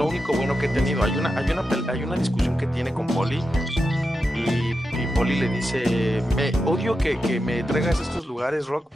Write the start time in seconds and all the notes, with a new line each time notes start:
Already playing: B2 F#3
0.10 B1 B5, closed hi-hat
0.32 B1 B2 F#3, snare, closed hi-hat
0.78 B2 F#3, kick, closed hi-hat
1.01 F#2 B2 G#3 A5, kick, closed hi-hat
1.47 D#5, kick, closed hi-hat
1.60 B1
1.70 B2 F#3, snare, closed hi-hat
1.93 D#2
2.16 B2 F#3, snare, closed hi-hat
2.39 E2 B2, kick, closed hi-hat
2.62 E2
2.85 closed hi-hat
2.97 E3
3.08 E2 B2, snare, closed hi-hat
3.31 E2
3.54 E2 B2 B5, kick, closed hi-hat
3.69 D6
3.77 E2 C#3 E3 A5, kick, closed hi-hat
3.91 B5
4.04 D6
4.15 A5
4.23 D2 B5, kick, closed hi-hat
4.36 D6
4.46 E2 B2 A5, snare, closed hi-hat
4.60 B5
4.73 D6
4.84 A5
4.92 C2 E2 B2 B5, closed hi-hat
5.15 B1 B2 F#3, kick, closed hi-hat
5.61 B1, closed hi-hat
5.85 B1 B2 F#3, snare, closed hi-hat
6.30 B2 F#3, kick, closed hi-hat
6.54 F#2 B2 G#3, kick, closed hi-hat
7.00 kick, closed hi-hat
7.12 B1
7.23 B2 F#3, snare, closed hi-hat
7.46 D2
7.69 D2 B2 F#3, snare
7.81 D#2, snare
7.91 E1 E5, kick, crash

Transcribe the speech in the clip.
lo único bueno que he tenido. Hay una, hay una, hay una discusión que tiene con Polly y, y Polly le dice, me odio que, que me traigas a estos lugares, Rock,